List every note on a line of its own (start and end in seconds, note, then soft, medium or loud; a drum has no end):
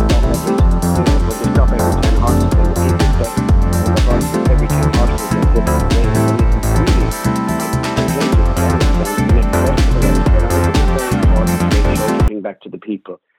0.00 0.20 G3 medium
0.00 0.20 A3 medium
0.00 0.20 C4 medium
0.00 0.21 E4 medium
0.09 0.23 G3 medium
0.09 0.23 C4 medium
0.09 0.22 E4 medium
0.09 0.21 A4 loud
0.09 kick loud
0.09 snare loud
0.09 closed hi-hat soft
0.22 0.32 A1 medium
0.22 0.31 G3 medium
0.22 0.31 A3 medium
0.22 0.31 C4 medium
0.22 0.33 C4 soft
0.22 0.32 E4 loud
0.22 0.34 E4 medium
0.22 0.34 A4 medium
0.22 closed hi-hat soft
0.22 tambourine soft
0.22 low conga medium
0.33 0.57 G3 medium
0.33 0.57 C4 medium
0.33 0.59 E4 medium
0.33 0.59 A4 medium
0.33 open hi-hat loud
0.33 tambourine medium
0.33 high conga medium
0.47 0.56 G3 medium
0.47 0.56 A3 medium
0.47 0.56 C4 medium
0.47 0.56 G4 loud
0.47 closed hi-hat soft
0.58 0.78 F2 medium
0.58 0.95 G3 medium
0.58 0.96 C4 medium
0.58 0.95 D4 medium
0.58 0.93 A4 medium
0.58 kick loud
0.58 closed hi-hat soft
0.71 closed hi-hat soft
0.82 1.02 F2 loud
0.82 open hi-hat loud
0.95 1.05 C4 medium
0.95 1.06 D4 medium
0.95 1.06 A4 medium
0.95 closed hi-hat soft
0.95 tambourine soft
0.95 high conga medium
1.06 1.17 D3 loud
1.06 1.29 G3 medium
1.06 1.16 G3 medium
1.06 1.17 A3 medium
1.06 1.30 C4 medium
1.06 1.17 C4 medium
1.06 1.17 D4 medium
1.06 1.32 A4 loud
1.06 kick loud
1.06 snare loud
1.06 closed hi-hat medium
1.20 1.29 F2 medium
1.20 closed hi-hat soft
1.30 1.44 G3 medium
1.30 1.44 C4 medium
1.30 1.43 D4 medium
1.30 1.41 A4 medium
1.30 open hi-hat loud
1.30 tambourine loud
1.43 1.58 G3 medium
1.43 1.58 A3 medium
1.43 1.58 C4 medium
1.43 1.54 C4 soft
1.43 1.58 D4 medium
1.43 1.55 D4 medium
1.43 1.55 A4 medium
1.43 closed hi-hat soft
1.43 tambourine soft
1.43 low conga medium
1.54 1.66 F2 medium
1.54 1.68 G3 medium
1.54 1.68 C4 medium
1.54 1.68 D4 medium
1.54 1.66 A4 medium
1.54 kick loud
1.54 closed hi-hat soft
1.67 1.76 G3 medium
1.67 1.76 A3 medium
1.67 1.76 C4 medium
1.67 1.79 C4 soft
1.67 1.77 D4 medium
1.67 1.79 D4 medium
1.67 1.79 A4 medium
1.67 closed hi-hat soft
1.67 tambourine soft
1.67 high conga medium
1.79 1.94 F2 loud
1.79 2.02 G3 medium
1.79 1.89 G3 medium
1.79 1.89 A3 medium
1.79 1.89 C4 medium
1.79 2.02 C4 medium
1.79 1.89 D4 loud
1.79 2.03 D4 medium
1.79 2.04 A4 medium
1.79 open hi-hat loud
1.79 tambourine medium
1.92 2.01 F1 loud
1.92 closed hi-hat soft
1.92 tambourine soft
2.03 2.13 G3 medium
2.03 2.16 G3 medium
2.03 2.13 A3 medium
2.03 2.13 C4 medium
2.03 2.17 C4 medium
2.03 2.16 D4 medium
2.03 2.13 F4 loud
2.03 2.14 A4 medium
2.03 kick loud
2.03 snare loud
2.03 closed hi-hat soft
2.16 2.48 F1 medium
2.16 2.26 C4 medium
2.16 2.27 D4 medium
2.16 2.27 A4 medium
2.16 closed hi-hat soft
2.16 tambourine soft
2.16 low conga medium
2.27 2.50 G3 medium
2.27 2.43 G3 medium
2.27 2.43 A3 medium
2.27 2.43 C4 medium
2.27 2.51 C4 medium
2.27 2.43 D4 loud
2.27 2.51 D4 medium
2.27 2.52 A4 medium
2.27 open hi-hat loud
2.27 tambourine medium
2.27 high conga loud
2.41 closed hi-hat medium
2.41 tambourine soft
2.51 2.71 F2 loud
2.51 2.89 G3 medium
2.51 2.89 C4 medium
2.51 2.89 D4 medium
2.51 2.87 A4 medium
2.51 kick loud
2.51 closed hi-hat soft
2.65 closed hi-hat soft
2.76 2.96 F2 loud
2.76 open hi-hat loud
2.76 tambourine medium
2.88 2.99 C4 soft
2.88 3.00 D4 medium
2.88 3.00 A4 medium
2.88 closed hi-hat medium
2.88 tambourine soft
2.88 high conga medium
3.00 3.11 D3 loud
3.00 3.23 G3 medium
3.00 3.10 G3 medium
3.00 3.10 A3 medium
3.00 3.10 C4 medium
3.00 3.24 C4 medium
3.00 3.25 D4 medium
3.00 3.10 G4 loud
3.00 3.25 A4 loud
3.00 kick loud
3.00 snare loud
3.00 closed hi-hat soft
3.13 3.22 F2 medium
3.13 closed hi-hat soft
3.24 3.37 G3 medium
3.24 3.38 C4 medium
3.24 3.37 D4 medium
3.24 3.35 A4 medium
3.24 open hi-hat loud
3.24 tambourine medium
3.37 4.07 G3 medium
3.37 4.07 A3 medium
3.37 4.07 C4 medium
3.37 3.63 C4 soft
3.37 4.07 D4 medium
3.37 3.62 D4 medium
3.37 3.60 A4 medium
3.37 closed hi-hat medium
3.37 tambourine soft
3.37 low conga medium
3.49 3.81 F2 medium
3.49 kick loud
3.49 closed hi-hat soft
3.61 3.72 C4 medium
3.61 3.73 D4 medium
3.61 3.73 A4 medium
3.61 closed hi-hat soft
3.61 tambourine soft
3.61 high conga medium
3.72 3.96 G3 medium
3.72 3.96 C4 medium
3.72 3.97 D4 medium
3.72 3.98 A4 medium
3.72 open hi-hat loud
3.72 tambourine loud
3.86 3.95 F2 medium
3.86 closed hi-hat medium
3.86 tambourine soft
3.97 4.10 G3 medium
3.97 4.10 C4 medium
3.97 4.10 D4 medium
3.97 4.08 A4 medium
3.97 kick loud
3.97 snare loud
3.97 closed hi-hat medium
4.09 4.19 F2 medium
4.09 4.18 G3 loud
4.09 4.19 A3 medium
4.09 4.19 C4 medium
4.09 4.20 C4 soft
4.09 4.19 D4 loud
4.09 4.21 D4 medium
4.09 4.21 A4 medium
4.09 closed hi-hat soft
4.09 tambourine soft
4.09 low conga medium
4.20 4.44 G3 medium
4.20 4.44 C4 medium
4.20 4.46 D4 medium
4.20 4.45 A4 medium
4.20 open hi-hat loud
4.20 tambourine loud
4.20 high conga medium
4.33 4.42 G3 medium
4.33 4.43 A3 medium
4.33 4.43 C4 medium
4.33 4.43 F4 loud
4.33 closed hi-hat medium
4.33 tambourine soft
4.45 4.65 D2 loud
4.45 4.82 F3 medium
4.45 4.83 C4 loud
4.45 4.82 E4 medium
4.45 4.80 A4 medium
4.45 kick loud
4.45 closed hi-hat medium
4.59 closed hi-hat soft
4.70 4.89 D2 loud
4.70 open hi-hat loud
4.70 tambourine medium
4.81 4.92 C4 soft
4.81 4.93 E4 medium
4.81 4.93 A4 medium
4.81 closed hi-hat medium
4.81 tambourine soft
4.81 high conga medium
4.93 5.04 A2 loud
4.93 5.16 F3 medium
4.93 5.03 F3 medium
4.93 5.03 A3 medium
4.93 5.04 C4 medium
4.93 5.17 C4 medium
4.93 5.04 E4 medium
4.93 5.18 E4 medium
4.93 5.19 A4 loud
4.93 kick loud
4.93 snare loud
4.93 closed hi-hat medium
5.07 5.16 D2 medium
5.07 closed hi-hat soft
5.17 5.31 F3 medium
5.17 5.31 C4 medium
5.17 5.31 E4 medium
5.17 5.29 A4 medium
5.17 open hi-hat loud
5.17 tambourine loud
5.30 5.45 F3 medium
5.30 5.45 A3 medium
5.30 5.45 C4 medium
5.30 5.41 C4 soft
5.30 5.45 E4 medium
5.30 5.42 E4 medium
5.30 5.42 A4 medium
5.30 closed hi-hat medium
5.30 tambourine soft
5.30 low conga medium
5.41 5.53 D2 medium
5.41 5.55 F3 medium
5.41 5.55 C4 medium
5.41 5.53 A4 medium
5.41 kick loud
5.41 closed hi-hat medium
5.54 5.64 F3 medium
5.54 5.64 A3 medium
5.54 5.64 C4 medium
5.54 5.65 C4 medium
5.54 5.66 E4 medium
5.54 5.64 E4 medium
5.54 5.66 A4 medium
5.54 closed hi-hat soft
5.54 tambourine soft
5.54 high conga medium
5.65 5.81 D2 loud
5.65 5.89 F3 medium
5.65 5.76 F3 loud
5.65 5.76 A3 medium
5.65 5.90 C4 medium
5.65 5.76 C4 medium
5.65 5.77 E4 loud
5.65 5.90 E4 medium
5.65 5.91 A4 medium
5.65 open hi-hat loud
5.65 tambourine medium
5.79 5.88 D1 loud
5.79 closed hi-hat medium
5.79 tambourine soft
5.90 6.03 F3 medium
5.90 6.01 F3 medium
5.90 6.01 A3 medium
5.90 6.04 C4 medium
5.90 6.01 C4 medium
5.90 6.03 E4 medium
5.90 6.01 F4 loud
5.90 6.02 A4 loud
5.90 kick loud
5.90 snare loud
5.90 closed hi-hat medium
6.03 6.35 A2 medium
6.03 6.14 C4 medium
6.03 6.15 E4 medium
6.03 6.15 A4 medium
6.03 closed hi-hat soft
6.03 tambourine soft
6.03 low conga loud
6.14 6.37 G3 medium
6.14 6.30 G3 medium
6.14 6.30 A3 medium
6.14 6.30 C4 medium
6.14 6.38 C4 medium
6.14 6.31 E4 loud
6.14 6.39 E4 medium
6.14 6.39 A4 medium
6.14 open hi-hat loud
6.14 tambourine loud
6.14 high conga medium
6.28 closed hi-hat medium
6.28 tambourine soft
6.38 6.58 A1 loud
6.38 6.76 G3 medium
6.38 6.76 C4 medium
6.38 6.75 E4 medium
6.38 6.74 A4 loud
6.38 kick loud
6.38 closed hi-hat medium
6.52 closed hi-hat soft
6.63 6.82 A1 loud
6.63 open hi-hat loud
6.63 tambourine medium
6.75 6.86 C4 medium
6.75 6.87 E4 medium
6.75 6.87 A4 medium
6.75 closed hi-hat medium
6.75 tambourine soft
6.75 high conga medium
6.86 6.98 E2 loud
6.86 7.09 G3 medium
6.86 6.97 G3 medium
6.86 6.97 A3 medium
6.86 7.10 C4 medium
6.86 6.97 C4 medium
6.86 6.98 A4 loud
6.86 7.12 A4 medium
6.86 kick loud
6.86 snare loud
6.86 closed hi-hat medium
7.00 7.09 A1 medium
7.00 closed hi-hat soft
7.10 7.24 G3 medium
7.10 7.25 C4 medium
7.10 7.24 E4 medium
7.10 7.22 A4 medium
7.10 open hi-hat loud
7.10 tambourine medium
7.23 7.94 G3 medium
7.23 7.94 A3 medium
7.23 7.94 C4 medium
7.23 7.49 C4 medium
7.23 7.48 E4 medium
7.23 7.95 E4 medium
7.23 7.46 A4 medium
7.23 closed hi-hat medium
7.23 tambourine soft
7.23 low conga medium
7.36 closed hi-hat medium
7.36 tambourine soft
7.47 7.59 C4 soft
7.47 7.60 E4 medium
7.47 7.59 A4 medium
7.47 open hi-hat medium
7.47 tambourine soft
7.47 high conga medium
7.59 7.82 G3 medium
7.59 7.83 C4 medium
7.59 7.83 E4 medium
7.59 7.84 A4 medium
7.59 open hi-hat medium
7.59 tambourine loud
7.73 closed hi-hat medium
7.73 tambourine soft
7.73 low conga medium
7.83 7.97 G3 medium
7.83 7.97 C4 medium
7.83 7.97 E4 medium
7.83 7.95 A4 medium
7.83 snare medium
7.83 closed hi-hat medium
7.96 8.05 G3 medium
7.96 8.06 A3 medium
7.96 8.06 C4 medium
7.96 8.07 C4 soft
7.96 8.06 E4 loud
7.96 8.08 E4 medium
7.96 8.08 A4 medium
7.96 snare medium
7.96 closed hi-hat soft
7.96 tambourine soft
7.96 low conga medium
8.07 8.31 G3 medium
8.07 8.31 C4 medium
8.07 8.33 E4 medium
8.07 8.33 A4 medium
8.07 open hi-hat loud
8.07 tambourine medium
8.07 high conga medium
8.21 8.30 G3 medium
8.21 8.30 A3 medium
8.21 8.30 C4 medium
8.21 8.30 G4 loud
8.21 snare medium
8.21 closed hi-hat medium
8.21 tambourine soft
8.32 8.52 F2 loud
8.32 8.69 G3 medium
8.32 8.69 D4 medium
8.32 8.67 A4 loud
8.32 kick loud
8.32 closed hi-hat medium
8.45 closed hi-hat soft
8.45 tambourine soft
8.56 8.76 F2 loud
8.56 open hi-hat loud
8.56 tambourine medium
8.68 8.80 C4 soft
8.68 8.80 D4 medium
8.68 8.80 A4 medium
8.68 closed hi-hat medium
8.68 tambourine soft
8.68 high conga medium
8.80 8.91 D3 loud
8.80 9.03 G3 medium
8.80 8.91 G3 medium
8.80 8.91 A3 medium
8.80 8.91 C4 medium
8.80 9.04 C4 medium
8.80 8.91 D4 loud
8.80 9.05 D4 loud
8.80 9.06 A4 medium
8.80 kick loud
8.80 snare loud
8.80 closed hi-hat medium
8.94 9.03 F2 medium
8.94 closed hi-hat soft
8.94 tambourine soft
9.04 9.18 G3 medium
9.04 9.18 C4 medium
9.04 9.18 D4 medium
9.04 9.22 A4 medium
9.04 9.16 A4 medium
9.04 open hi-hat loud
9.04 tambourine medium
9.17 9.32 G3 medium
9.17 9.32 A3 medium
9.17 9.32 C4 medium
9.17 9.28 C4 soft
9.17 9.32 D4 medium
9.17 9.29 D4 medium
9.17 9.29 A4 medium
9.17 closed hi-hat medium
9.17 tambourine soft
9.17 low conga medium
9.28 9.40 F2 medium
9.28 9.42 G3 medium
9.28 9.43 C4 medium
9.28 9.42 D4 medium
9.28 9.40 A4 medium
9.28 kick loud
9.28 closed hi-hat medium
9.28 tambourine medium
9.41 9.51 G3 medium
9.41 9.51 A3 medium
9.41 9.51 C4 medium
9.41 9.53 C4 medium
9.41 9.51 D4 medium
9.41 9.54 D4 medium
9.41 9.53 A4 medium
9.41 closed hi-hat soft
9.41 tambourine soft
9.41 high conga medium
9.53 9.68 F2 medium
9.53 9.76 G3 medium
9.53 9.63 G3 medium
9.53 9.63 A3 medium
9.53 9.63 C4 medium
9.53 9.77 C4 medium
9.53 9.63 D4 loud
9.53 9.78 D4 medium
9.53 9.78 A4 medium
9.53 open hi-hat loud
9.53 tambourine medium
9.66 9.75 F1 loud
9.66 closed hi-hat medium
9.66 tambourine soft
9.77 9.87 G3 medium
9.77 9.91 G3 medium
9.77 9.87 A3 medium
9.77 9.88 C4 medium
9.77 9.91 C4 medium
9.77 9.91 D4 medium
9.77 9.88 F4 medium
9.77 9.89 A4 medium
9.77 kick loud
9.77 snare loud
9.77 closed hi-hat medium
9.90 10.22 F1 medium
9.90 10.01 C4 medium
9.90 10.02 D4 medium
9.90 10.02 A4 medium
9.90 closed hi-hat soft
9.90 tambourine soft
9.90 low conga medium
10.01 10.24 G3 medium
10.01 10.17 G3 medium
10.01 10.17 A3 medium
10.01 10.17 C4 medium
10.01 10.25 C4 medium
10.01 10.18 D4 loud
10.01 10.26 D4 medium
10.01 10.27 A4 medium
10.01 open hi-hat loud
10.01 tambourine loud
10.01 high conga medium
10.15 closed hi-hat medium
10.15 tambourine soft
10.26 10.46 F2 loud
10.26 10.63 G3 medium
10.26 10.64 C4 medium
10.26 10.63 D4 medium
10.26 10.61 A4 medium
10.26 kick loud
10.26 closed hi-hat medium
10.26 tambourine medium
10.39 closed hi-hat soft
10.39 tambourine soft
10.50 10.69 F2 loud
10.50 open hi-hat loud
10.50 tambourine medium
10.63 10.74 C4 soft
10.63 10.74 D4 medium
10.63 10.74 A4 medium
10.63 closed hi-hat medium
10.63 tambourine soft
10.63 high conga medium
10.74 10.85 D3 loud
10.74 10.84 G3 medium
10.74 10.97 G3 medium
10.74 10.84 A3 medium
10.74 10.84 C4 medium
10.74 10.98 C4 medium
10.74 10.85 G4 loud
10.74 11.43 G4 medium
10.74 kick loud
10.74 snare loud
10.74 closed hi-hat medium
10.88 10.96 F2 medium
10.88 closed hi-hat soft
10.97 11.11 G3 medium
10.97 11.12 C4 medium
10.97 11.11 D4 medium
10.97 11.10 A4 medium
10.97 open hi-hat loud
10.97 tambourine medium
11.11 11.81 G3 medium
11.11 11.81 A3 medium
11.11 11.81 C4 medium
11.11 11.22 C4 soft
11.11 11.23 D4 medium
11.11 11.82 D4 medium
11.11 11.23 A4 medium
11.11 closed hi-hat medium
11.11 tambourine soft
11.11 low conga medium
11.22 11.56 F2 medium
11.22 11.36 G3 medium
11.22 11.36 C4 medium
11.22 11.36 D4 medium
11.22 11.34 A4 medium
11.22 kick loud
11.22 closed hi-hat medium
11.22 tambourine medium
11.35 11.46 C4 medium
11.35 11.47 D4 medium
11.35 11.47 A4 medium
11.35 closed hi-hat soft
11.35 tambourine soft
11.35 high conga medium
11.46 11.69 G3 medium
11.46 11.70 C4 medium
11.46 11.71 D4 medium
11.46 11.71 A4 medium
11.46 open hi-hat loud
11.46 tambourine loud
11.60 11.69 F2 medium
11.60 closed hi-hat medium
11.60 tambourine soft
11.71 11.84 G3 medium
11.71 11.84 C4 medium
11.71 11.84 D4 medium
11.71 11.82 A4 loud
11.71 kick loud
11.71 snare loud
11.71 closed hi-hat medium
11.83 11.93 F2 medium
11.83 11.93 G3 loud
11.83 11.93 A3 medium
11.83 11.93 C4 medium
11.83 11.95 C4 medium
11.83 11.93 D4 loud
11.83 11.96 D4 medium
11.83 11.95 A4 medium
11.83 closed hi-hat soft
11.83 tambourine soft
11.83 low conga medium
11.95 12.19 G3 medium
11.95 12.19 C4 medium
11.95 12.20 D4 medium
11.95 12.20 A4 medium
11.95 open hi-hat loud
11.95 tambourine loud
11.95 high conga loud
12.08 12.17 G3 medium
12.08 12.17 A3 medium
12.08 12.17 C4 medium
12.08 12.17 F4 loud
12.08 closed hi-hat medium
12.08 tambourine soft
12.19 12.28 D2 loud
12.19 12.28 F3 medium
12.19 12.28 C4 medium
12.19 12.28 E4 medium
12.19 12.28 A4 medium
12.19 kick loud
12.19 closed hi-hat soft
12.19 tambourine soft